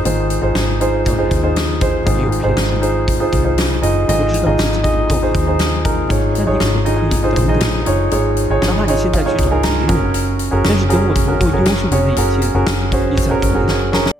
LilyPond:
<<
  \new Staff \with { instrumentName = "Grand piano" } { \time 4/4 \key aes \mixolydian \tempo 4 = 119 << { r1 | r1 | r1 | r1 |
r4. ees''8 f''8. aes''16 bes''8 aes''8 | r1 | r1 | } \\ { <ees' f' aes' c''>8 r16 <ees' f' aes' c''>8 r16 <ees' f' aes' c''>8 r16 <ees' f' aes' c''>16 r16 <ees' f' aes' c''>8 r16 <ees' f' aes' c''>16 r16 | <ees' f' aes' c''>8 r16 <ees' f' aes' c''>8 r16 <ees' f' aes' c''>8 r16 <ees' f' aes' c''>16 r16 <ees' f' aes' c''>8 r16 <ees' f' aes' ees''>16 r16 | <ees' f' aes' ees''>8 r16 <ees' f' aes' ees''>8 r16 <ees' f' aes' ees''>8 r16 <ees' f' aes' c''>16 r16 <ees' f' aes' c''>8 r16 <ees' f' aes' bes'>16 r16 | <ees' f' aes' des''>8 r16 <ees' f' aes' des''>8 r16 <ees' f' aes' ees''>8 r16 <ees' f' aes' c''>16 r16 <ees' f' aes' ees''>8 r16 <ees' f' aes' des''>16 r16 |
<ees' f' aes' des''>8 r16 <ees' f' aes' des''>8 r16 <ees' f' aes' des''>8 r16 <ees' f' aes' des''>16 r16 <ees' f' aes' bes'>8 r16 <des' ges' aes' bes'>8~ | <des' ges' aes' bes'>8 r16 <des' ges' aes' bes'>8 r16 <des' ges' aes' bes'>8 r16 <des' ges' aes' bes'>16 r16 <des' ges' aes' bes'>8 r16 <des' ges' aes' des''>16 r16 | <des' ges' aes' bes'>8 r16 <des' ges' aes' bes'>8 r16 <des' ges' aes' c''>8 r16 <des' ges' aes' bes'>16 r16 <des' ges' aes' bes'>8 r16 <des' ges' aes' bes'>16 r16 | } >> }
  \new Staff \with { instrumentName = "Grand piano" } { \clef bass \time 4/4 \key aes \mixolydian <aes, ees>4. r2 r8 | <aes, ees>4. r2 r8 | <aes, ees>4. r2 r8 | <aes, aes>4. r2 r8 |
<aes, aes>4. r2 des8~ | des4 r2 r8 des8~ | des4 r2. | }
  \new Staff \with { instrumentName = "Fingered electric bass" } { \clef bass \time 4/4 \key aes \mixolydian aes,,8. aes,,16 aes,,4. ees,4. | aes,,8. aes,,16 aes,,4. c,4 ges,,8 | aes,,8. aes,,16 r4. ees,4. | aes,,8. aes,,16 aes,,4. bes,,4 ges,,8 |
aes,,8. aes,,16 aes,,4. des,4 ges,,8~ | ges,,8. ges,,16 ges,,4. ges,,4 f,,8 | ges,,8. ges,,16 r4. ges,,4. | }
  \new DrumStaff \with { instrumentName = "Drums" } \drummode { \time 4/4 hh8 hh8 <hh sn>8 hh8 <hh bd>8 <hh bd>8 <hh sn>8 <hh bd>8 | <hh bd>8 hh8 <hh sn>8 hh8 <hh bd>8 <hh bd>8 <hh sn>8 hh8 | hh8 hh8 <hh sn>8 <hh bd>8 <hh bd>8 <hh bd>8 <hh sn>8 <hh bd>8 | <hh bd>8 hh8 <hh sn>8 hh8 <hh bd>8 <hh bd>8 <hh sn>8 hh8 |
hh8 hh8 <hh sn>8 hh8 <hh bd>8 <hh bd>8 <hh sn>8 <hh bd>8 | hh8 hh8 <hh sn>8 hh8 <hh bd>8 <hh bd>8 <hh sn>8 hh8 | hh8 hh8 <hh sn>8 <hh bd>8 <hh bd>8 <hh bd>8 sn8 sn16 sn16 | }
>>